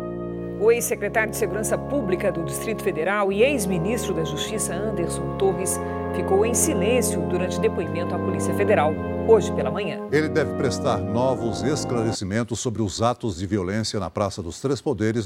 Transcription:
0.00 0.90 A#1 medium
0.00 0.88 F3 medium
0.00 0.91 A#3 medium
0.00 0.87 F4 medium
0.00 0.89 D#5 medium
0.92 3.00 C#2 medium
0.92 3.00 F3 medium
0.92 5.30 G#3 medium
0.92 3.27 F4 medium
0.92 3.14 C#5 medium
3.30 4.42 D#2 medium
3.30 4.46 F#3 medium
3.30 7.65 G#4 medium
3.30 4.44 C5 medium
4.45 5.58 C#2 medium
4.45 7.83 F3 medium
4.45 6.71 C#5 medium
5.60 7.78 F2 medium
5.60 7.78 G#3 medium
6.71 10.10 C5 medium
7.81 8.96 G2 medium
7.81 8.93 E3 medium
7.81 8.94 A#3 medium
7.81 8.91 G4 medium
8.93 9.82 F2 medium
8.93 9.80 F3 medium
8.93 10.09 G#3 medium
8.93 10.10 G#4 medium
10.09 11.37 F#2 medium
10.09 12.15 D#3 medium
10.09 11.38 A#3 medium
10.09 11.34 F#4 medium
10.09 11.34 D#5 medium
11.35 12.15 A1 medium
11.35 12.15 C4 medium
11.35 12.15 F4 medium
11.35 12.15 F5 medium

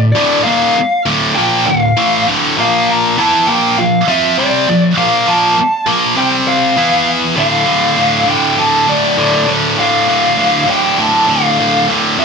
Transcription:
0.00 0.10 D2 medium
0.00 0.10 A2 medium
0.12 0.45 D2 loud
0.12 0.45 A2 loud
0.12 0.45 D3 loud
0.12 0.43 D5 medium
0.44 0.75 D#2 medium
0.44 0.76 A#2 loud
0.44 0.76 D#3 loud
0.44 1.01 F5 medium
0.76 muted distorted electric guitar stroke medium
1.06 1.36 D2 loud
1.06 1.36 A2 loud
1.06 1.36 D3 loud
1.35 1.66 A#2 loud
1.35 1.66 F3 loud
1.35 1.67 A#3 loud
1.35 1.66 G5 loud
1.67 1.91 D2 medium
1.67 1.92 A2 medium
1.67 2.23 F5 loud
1.97 2.26 A2 medium
1.97 2.26 E3 loud
1.97 2.27 A3 loud
2.27 2.56 D2 medium
2.27 2.57 A2 medium
2.27 2.57 D3 loud
2.58 3.17 A#2 loud
2.58 3.17 F3 loud
2.58 3.17 A#3 loud
2.58 2.90 F5 loud
2.89 3.19 A#5 loud
3.18 3.47 E3 loud
3.18 3.47 B3 medium
3.18 3.47 E4 loud
3.18 3.49 A5 loud
3.47 3.76 A#2 medium
3.47 3.77 F3 loud
3.47 3.77 A#3 loud
3.47 3.78 G5 loud
3.78 4.01 A#2 medium
3.78 4.02 F3 medium
3.78 4.08 F5 loud
4.08 4.37 F3 medium
4.08 4.37 C4 loud
4.08 4.37 F4 loud
4.08 4.36 E5 medium
4.38 4.67 C3 medium
4.38 4.67 G3 loud
4.38 4.67 C4 loud
4.38 4.79 D5 medium
4.68 4.92 A#2 medium
4.68 4.92 F3 medium
4.98 5.26 A#2 medium
4.98 5.27 F3 loud
4.98 5.27 A#3 loud
4.98 5.28 F5 medium
5.27 5.56 A#2 medium
5.27 5.57 F3 medium
5.27 5.57 A#3 loud
5.27 5.84 A5 medium
5.57 muted distorted electric guitar stroke medium
5.87 6.16 A#2 medium
5.87 6.16 F3 loud
5.87 6.17 A#3 loud
6.16 6.76 C3 loud
6.16 6.76 G3 loud
6.16 6.77 C4 loud
6.16 6.26 G5 loud
6.48 7.04 F5 loud
6.76 7.36 E3 medium
6.76 7.36 B3 loud
6.76 7.37 E4 loud
7.36 7.65 D2 medium
7.36 7.64 A2 loud
7.36 7.66 D3 loud
7.36 8.30 F5 medium
7.65 7.97 D2 medium
7.65 7.96 A2 medium
7.65 7.97 D3 loud
7.97 8.26 D2 medium
7.97 8.26 A2 medium
7.97 8.27 D3 medium
8.27 8.56 D2 loud
8.27 8.57 A2 loud
8.27 8.57 D3 loud
8.27 8.57 G5 medium
8.57 8.85 D2 medium
8.57 8.86 A2 medium
8.57 8.86 D3 loud
8.57 8.89 A5 loud
8.87 9.16 D2 medium
8.87 9.16 A2 medium
8.87 9.17 D3 medium
8.87 9.44 D5 medium
9.17 9.46 D2 loud
9.17 9.46 A2 loud
9.17 9.47 D3 loud
9.47 9.76 D2 medium
9.47 9.76 A2 medium
9.47 9.77 D3 loud
9.77 10.06 D2 medium
9.77 10.07 A2 loud
9.77 10.07 D3 loud
9.77 10.65 F5 medium
10.08 10.36 D2 medium
10.08 10.37 A2 medium
10.08 10.37 D3 medium
10.37 10.66 D2 medium
10.37 10.66 A2 medium
10.37 10.67 D3 medium
10.67 10.97 D2 medium
10.67 10.98 A2 loud
10.67 10.98 D3 loud
10.67 11.00 G5 medium
10.98 11.26 D2 medium
10.98 11.27 A2 loud
10.98 11.27 D3 loud
10.98 11.30 A5 loud
11.27 11.57 D2 medium
11.27 11.58 A2 medium
11.27 11.58 D3 loud
11.27 11.85 F5 medium
11.59 11.87 D2 loud
11.59 11.88 A2 loud
11.59 11.88 D3 loud
11.88 12.16 D2 medium
11.88 12.17 A2 medium
11.88 12.17 D3 medium
12.18 12.24 F2 loud
12.18 12.24 C3 loud
12.18 12.24 F3 loud
12.18 12.24 F5 medium

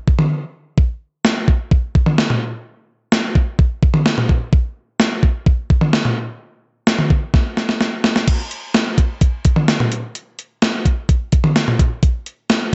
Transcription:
0.08 kick medium
0.19 mid tom medium
0.78 kick loud
1.25 snare loud
1.48 kick medium
1.71 kick medium
1.95 kick medium
2.06 mid tom medium
2.18 snare loud
2.30 mid tom medium
3.12 snare loud
3.35 kick medium
3.59 kick medium
3.83 kick medium
3.94 mid tom medium
4.06 snare loud
4.18 mid tom medium
4.29 kick medium
4.53 kick loud
5.00 snare loud
5.23 kick medium
5.46 kick medium
5.70 kick medium
5.81 mid tom medium
5.93 snare loud
6.05 mid tom medium
6.87 snare loud
6.99 mid tom medium
7.10 kick medium
7.34 kick medium
7.34 snare medium
7.57 snare medium
7.69 snare medium
7.81 snare medium
8.04 snare medium
8.16 snare medium
8.28 kick loud
8.28 closed hi-hat medium
8.28 crash loud
8.51 closed hi-hat medium
8.74 snare loud
8.74 closed hi-hat medium
8.98 kick medium
8.98 closed hi-hat medium
9.21 kick loud
9.21 closed hi-hat medium
9.45 kick medium
9.45 closed hi-hat medium
9.56 mid tom medium
9.68 snare loud
9.68 closed hi-hat medium
9.80 mid tom medium
9.92 closed hi-hat medium
10.15 closed hi-hat medium
10.39 closed hi-hat medium
10.62 snare loud
10.62 closed hi-hat medium
10.85 kick medium
10.85 closed hi-hat medium
11.09 kick loud
11.09 closed hi-hat medium
11.32 kick medium
11.32 closed hi-hat medium
11.44 mid tom medium
11.56 snare loud
11.56 closed hi-hat medium
11.68 mid tom medium
11.79 kick medium
11.79 closed hi-hat medium
12.03 kick loud
12.03 closed hi-hat medium
12.26 closed hi-hat medium
12.50 snare loud
12.50 closed hi-hat medium

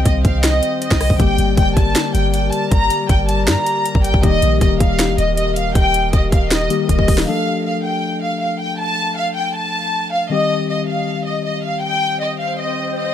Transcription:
0.00 1.15 D#3 medium
0.00 1.15 G3 medium
0.00 1.16 C4 medium
0.00 1.17 C4 medium
0.00 1.16 G4 medium
0.00 1.17 C5 medium
0.00 1.17 D#5 medium
0.00 1.17 G5 medium
0.06 0.24 C2 loud
0.06 0.21 D#5 medium
0.06 kick loud
0.06 closed hi-hat medium
0.25 0.61 C2 loud
0.25 0.40 F5 medium
0.25 kick loud
0.25 closed hi-hat medium
0.44 0.79 D#5 medium
0.44 finger snap medium
0.44 snare loud
0.44 closed hi-hat medium
0.63 closed hi-hat medium
0.82 1.17 D#5 medium
0.82 closed hi-hat medium
0.91 1.09 C2 loud
0.91 finger snap medium
0.91 kick loud
0.91 snare medium
1.01 cross-stick loud
1.01 open hi-hat medium
1.10 1.19 C2 loud
1.10 kick medium
1.18 1.38 G1 loud
1.18 4.19 D3 medium
1.18 4.19 G3 medium
1.18 4.20 G3 medium
1.18 4.20 A#3 medium
1.18 4.20 G4 medium
1.18 7.23 A#4 medium
1.18 4.20 D5 medium
1.18 1.55 G5 medium
1.18 kick loud
1.18 closed hi-hat medium
1.38 1.57 G1 loud
1.38 closed hi-hat medium
1.57 1.76 F1 loud
1.57 1.73 G5 medium
1.57 kick loud
1.57 closed hi-hat medium
1.76 1.95 G1 loud
1.76 2.12 A5 medium
1.76 kick loud
1.76 closed hi-hat medium
1.95 finger snap medium
1.95 snare loud
1.95 closed hi-hat medium
2.15 2.51 G1 loud
2.15 2.30 G5 medium
2.15 closed hi-hat medium
2.34 2.49 G5 medium
2.34 closed hi-hat medium
2.52 2.68 A5 medium
2.52 closed hi-hat medium
2.72 2.90 G1 loud
2.72 3.07 A#5 loud
2.72 kick loud
2.72 closed hi-hat medium
2.90 closed hi-hat medium
3.09 3.49 G1 loud
3.09 3.25 G5 medium
3.09 kick loud
3.09 closed hi-hat medium
3.28 3.44 A5 medium
3.28 closed hi-hat medium
3.47 3.56 G2 loud
3.47 4.01 A#5 medium
3.47 finger snap medium
3.47 snare loud
3.47 closed hi-hat medium
3.66 closed hi-hat medium
3.85 closed hi-hat medium
3.95 4.13 G1 loud
3.95 kick loud
4.04 4.20 G5 medium
4.04 closed hi-hat medium
4.14 4.23 G1 loud
4.14 kick medium
4.22 4.42 D#1 loud
4.22 6.66 D#3 medium
4.22 6.66 G3 medium
4.22 6.66 A#3 medium
4.22 7.24 G4 medium
4.22 6.67 G4 medium
4.22 4.59 D#5 loud
4.22 7.24 D#5 medium
4.22 kick loud
4.22 closed hi-hat medium
4.42 4.61 A#1 loud
4.42 closed hi-hat medium
4.61 4.80 D#1 loud
4.61 4.77 D#5 medium
4.61 kick loud
4.61 closed hi-hat medium
4.80 5.10 D#1 loud
4.80 5.16 F5 medium
4.80 kick loud
4.80 closed hi-hat medium
4.99 finger snap medium
4.99 snare loud
4.99 closed hi-hat medium
5.09 5.18 F1 loud
5.18 5.73 D#1 loud
5.18 5.34 D#5 medium
5.18 closed hi-hat medium
5.37 5.53 D#5 medium
5.37 closed hi-hat medium
5.56 5.72 F5 medium
5.56 closed hi-hat medium
5.75 6.12 D#1 loud
5.75 6.11 G5 loud
5.75 kick loud
5.75 closed hi-hat medium
5.94 closed hi-hat medium
6.13 6.31 D#1 loud
6.13 6.29 D#5 medium
6.13 kick loud
6.13 closed hi-hat medium
6.32 6.69 D#1 loud
6.32 6.48 F5 medium
6.32 kick loud
6.32 closed hi-hat medium
6.51 6.87 D#5 medium
6.51 finger snap medium
6.51 snare loud
6.51 closed hi-hat medium
6.70 7.27 D#3 medium
6.70 7.27 G3 soft
6.70 7.27 A#3 soft
6.70 7.28 G4 medium
6.70 closed hi-hat medium
6.89 7.26 D#1 loud
6.89 7.25 D#5 medium
6.89 kick medium
6.89 closed hi-hat medium
6.99 kick medium
7.08 kick loud
7.08 open hi-hat medium
7.18 snare loud
7.26 10.26 F3 medium
7.26 10.27 A3 medium
7.26 10.27 D4 medium
7.26 10.28 A4 medium
7.26 7.63 F5 medium
7.65 7.81 F5 medium
7.84 8.20 G5 medium
8.22 8.38 F5 medium
8.41 8.57 F5 medium
8.60 8.76 G5 medium
8.79 9.15 A5 loud
9.17 9.33 F5 medium
9.36 9.52 G5 medium
9.55 10.09 A5 medium
10.12 10.28 F5 medium
10.30 13.13 D#3 medium
10.30 13.13 G3 medium
10.30 13.13 C4 medium
10.30 13.13 G4 medium
10.30 10.67 D#5 loud
10.69 10.84 D#5 medium
10.88 11.24 F5 medium
11.26 11.41 D#5 medium
11.45 11.60 D#5 medium
11.64 11.79 F5 medium
11.83 12.18 G5 loud
11.83 swell medium
12.21 12.36 D#5 medium
12.40 12.55 F5 medium
12.59 12.95 D#5 medium
12.97 13.13 D#5 medium

